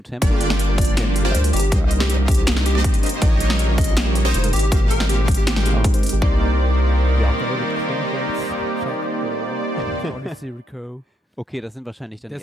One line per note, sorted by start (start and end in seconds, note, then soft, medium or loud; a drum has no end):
0.21 1.33 G1 medium
0.21 1.71 F3 medium
0.21 0.48 G3 medium
0.21 1.23 A#3 medium
0.21 0.48 A#3 medium
0.21 0.27 A#3 medium
0.21 3.19 A#3 medium
0.21 1.23 D4 medium
0.21 0.48 D4 medium
0.21 1.23 F4 medium
0.21 0.48 F4 medium
0.21 1.23 G4 medium
0.21 1.70 G4 medium
0.21 0.49 A#4 medium
0.21 1.23 D5 medium
0.21 kick loud
0.21 closed hi-hat medium
0.31 0.36 A#3 medium
0.41 0.46 G4 medium
0.41 closed hi-hat medium
0.49 0.75 G3 loud
0.49 0.76 A#3 medium
0.49 0.55 D4 loud
0.49 0.76 D4 medium
0.49 0.76 F4 medium
0.49 0.76 A#4 loud
0.49 snare medium
0.59 0.64 A#3 medium
0.59 closed hi-hat medium
0.69 0.72 A#4 medium
0.77 1.04 G3 medium
0.77 1.04 A#3 medium
0.77 0.86 F4 loud
0.77 0.84 D5 medium
0.77 kick loud
0.77 closed hi-hat soft
0.81 closed hi-hat medium
0.85 0.95 D4 medium
0.85 0.94 D5 medium
0.85 closed hi-hat medium
0.97 1.02 A#3 medium
0.97 snare loud
0.97 closed hi-hat medium
1.05 1.41 G3 loud
1.05 1.41 A#3 medium
1.05 1.11 A#3 medium
1.05 1.42 D4 medium
1.05 1.42 F4 medium
1.05 1.42 A#4 loud
1.16 1.21 G4 medium
1.16 closed hi-hat medium
1.25 1.34 A#3 medium
1.25 1.34 D4 medium
1.25 1.30 D4 loud
1.25 1.34 F4 medium
1.25 1.34 G4 medium
1.25 1.51 C5 medium
1.25 1.34 D5 medium
1.34 1.52 D2 loud
1.34 1.39 A#3 medium
1.34 closed hi-hat medium
1.43 1.57 G3 medium
1.43 1.57 A#3 medium
1.43 1.57 D4 medium
1.43 1.58 F4 medium
1.43 1.47 A#4 medium
1.43 1.58 A#4 medium
1.43 closed hi-hat medium
1.53 1.70 G1 loud
1.53 1.61 F4 loud
1.53 1.76 G4 medium
1.53 closed hi-hat medium
1.56 closed hi-hat medium
1.60 1.70 D4 medium
1.60 closed hi-hat medium
1.71 2.83 C2 loud
1.71 4.50 D#3 medium
1.71 1.97 G3 medium
1.71 2.73 A#3 medium
1.71 1.77 A#3 medium
1.71 1.98 C4 medium
1.71 1.98 D4 medium
1.71 2.73 D#4 medium
1.71 1.98 D#4 medium
1.71 2.73 G4 medium
1.71 1.98 A#4 medium
1.71 2.73 C5 medium
1.71 2.73 D#5 medium
1.71 kick loud
1.71 closed hi-hat medium
1.81 1.86 A#3 medium
1.91 1.96 D#4 medium
1.91 closed hi-hat medium
1.99 2.25 G3 medium
1.99 2.26 C4 medium
1.99 2.05 C4 loud
1.99 2.26 D4 medium
1.99 2.26 D#4 medium
1.99 2.06 G4 medium
1.99 2.26 A#4 loud
1.99 snare medium
2.10 2.14 A#3 medium
2.10 2.16 G4 medium
2.10 closed hi-hat medium
2.19 2.22 G4 medium
2.27 2.54 G3 medium
2.27 2.54 C4 medium
2.27 2.35 D4 loud
2.27 2.54 D4 medium
2.27 2.54 D#4 medium
2.27 2.34 G4 medium
2.27 kick loud
2.27 closed hi-hat soft
2.31 closed hi-hat medium
2.34 2.45 C4 medium
2.34 2.44 G4 medium
2.34 closed hi-hat medium
2.47 2.52 A#3 medium
2.47 snare loud
2.47 closed hi-hat medium
2.55 2.91 G3 loud
2.55 2.61 A#3 medium
2.55 2.91 C4 medium
2.55 2.91 D4 medium
2.55 2.92 D#4 medium
2.55 2.92 A#4 loud
2.55 snare medium
2.66 2.71 D#4 medium
2.66 2.94 G4 medium
2.66 closed hi-hat medium
2.75 3.20 A#3 medium
2.75 2.80 C4 loud
2.75 3.20 D#4 medium
2.75 3.20 G4 medium
2.75 3.20 C5 medium
2.75 3.20 D#5 loud
2.84 2.89 A#3 medium
2.84 kick loud
2.84 closed hi-hat medium
2.93 3.07 G3 medium
2.93 3.07 C4 medium
2.93 3.07 D4 medium
2.93 3.08 D#4 medium
2.93 2.97 G4 medium
2.93 3.08 A#4 medium
2.93 closed hi-hat medium
3.03 3.11 D4 loud
3.03 closed hi-hat medium
3.06 closed hi-hat medium
3.09 3.20 C4 medium
3.09 closed hi-hat medium
3.21 4.33 A#1 loud
3.21 4.52 C#3 medium
3.21 3.47 G3 medium
3.21 4.52 G3 medium
3.21 3.27 A#3 medium
3.21 4.23 A#3 medium
3.21 3.48 C#4 medium
3.21 3.48 D#4 medium
3.21 4.23 D#4 medium
3.21 3.48 F4 medium
3.21 4.23 G4 medium
3.21 3.48 A#4 medium
3.21 4.23 C#5 medium
3.21 4.23 D#5 medium
3.21 kick loud
3.21 closed hi-hat medium
3.32 3.36 A#3 medium
3.40 3.46 G4 medium
3.40 closed hi-hat medium
3.49 3.75 G3 loud
3.49 3.76 C#4 medium
3.49 3.55 C#4 loud
3.49 3.76 D#4 medium
3.49 3.76 F4 medium
3.49 3.76 A#4 loud
3.49 snare medium
3.59 3.64 A#3 medium
3.59 closed hi-hat medium
3.69 3.72 A#4 medium
3.77 4.04 G3 medium
3.77 4.04 C#4 medium
3.77 3.86 D#4 loud
3.77 4.04 D#4 medium
3.77 4.04 F4 medium
3.77 3.84 D#5 medium
3.77 kick loud
3.77 closed hi-hat soft
3.81 closed hi-hat medium
3.84 3.95 C#4 medium
3.84 3.94 D#5 medium
3.84 closed hi-hat medium
3.97 4.02 A#3 medium
3.97 snare loud
3.97 closed hi-hat medium
4.05 4.41 G3 loud
4.05 4.11 A#3 medium
4.05 4.41 C#4 medium
4.05 4.42 D#4 medium
4.05 4.42 F4 medium
4.05 4.42 A#4 loud
4.15 4.21 G4 medium
4.15 closed hi-hat medium
4.25 4.34 A#3 medium
4.25 4.30 C#4 loud
4.25 4.34 D#4 medium
4.25 4.34 G4 medium
4.25 4.51 C5 medium
4.25 4.34 C#5 medium
4.25 4.34 D#5 medium
4.34 4.52 F1 loud
4.34 4.39 A#3 medium
4.34 closed hi-hat medium
4.43 4.57 G#3 medium
4.43 4.57 C4 medium
4.43 4.58 D#4 medium
4.43 4.58 G4 medium
4.43 4.47 A#4 medium
4.43 4.58 A#4 medium
4.43 closed hi-hat medium
4.53 4.70 G#1 loud
4.53 6.20 C3 medium
4.53 6.20 G#3 medium
4.53 6.20 G4 loud
4.53 4.61 G4 loud
4.53 4.71 G4 medium
4.53 closed hi-hat soft
4.56 closed hi-hat medium
4.59 4.70 D#4 medium
4.59 closed hi-hat medium
4.71 5.83 G#1 loud
4.71 4.97 G#3 medium
4.71 5.73 G#3 medium
4.71 4.98 C4 medium
4.71 4.77 C4 medium
4.71 4.98 D#4 medium
4.71 5.73 D#4 medium
4.71 4.89 G4 medium
4.71 5.73 G4 medium
4.71 4.98 G4 medium
4.71 4.98 A#4 medium
4.71 5.73 C5 medium
4.71 5.73 F5 medium
4.71 kick loud
4.71 closed hi-hat medium
4.81 4.86 C4 medium
4.90 4.96 G#4 medium
4.90 5.04 A#4 loud
4.90 closed hi-hat medium
4.99 5.26 G#3 loud
4.99 5.26 C4 medium
4.99 5.05 D#4 loud
4.99 5.26 D#4 medium
4.99 5.26 G4 medium
4.99 5.27 A#4 loud
4.99 snare medium
5.09 5.14 C4 medium
5.09 5.22 G4 medium
5.09 closed hi-hat medium
5.19 5.22 C5 medium
5.27 5.54 G#3 medium
5.27 5.54 C4 medium
5.27 5.54 D#4 medium
5.27 5.36 G4 loud
5.27 5.54 G4 medium
5.27 kick loud
5.27 closed hi-hat soft
5.31 closed hi-hat medium
5.34 5.45 D#4 medium
5.34 5.43 G4 medium
5.34 closed hi-hat medium
5.47 5.52 C4 medium
5.47 5.53 G4 medium
5.47 snare loud
5.47 closed hi-hat medium
5.56 5.63 G#3 loud
5.56 5.64 C4 medium
5.56 5.61 C4 medium
5.56 5.64 D#4 medium
5.56 5.64 G4 medium
5.56 5.64 A#4 loud
5.56 snare medium
5.65 5.91 G#3 medium
5.65 5.92 C4 medium
5.65 5.92 D#4 medium
5.65 5.92 G4 medium
5.65 5.71 G#4 medium
5.65 5.92 A#4 medium
5.65 closed hi-hat medium
5.75 5.80 C4 medium
5.84 5.89 G#4 loud
5.84 kick loud
5.84 closed hi-hat medium
5.93 6.19 G#3 medium
5.93 6.20 C4 medium
5.93 6.20 D#4 medium
5.93 6.20 G4 medium
5.93 6.20 A#4 medium
5.93 5.99 C5 medium
5.93 closed hi-hat medium
6.03 6.08 C4 medium
6.03 closed hi-hat soft
6.06 closed hi-hat medium
6.09 6.21 G#1 medium
6.09 6.17 G4 medium
6.09 closed hi-hat medium
6.19 7.30 C2 medium
6.19 9.98 D#3 medium
6.19 10.14 G3 medium
6.19 6.39 A#3 medium
6.19 9.98 A#3 medium
6.19 10.16 C4 medium
6.19 9.98 D#4 medium
6.19 9.98 G4 medium
6.19 9.98 A#4 loud
6.19 9.98 C5 medium
6.19 9.98 D5 loud
6.19 9.98 D5 medium
6.19 10.17 D5 loud
6.19 10.17 D5 medium
6.19 kick loud
6.24 10.19 D#4 medium
6.24 10.20 A#4 loud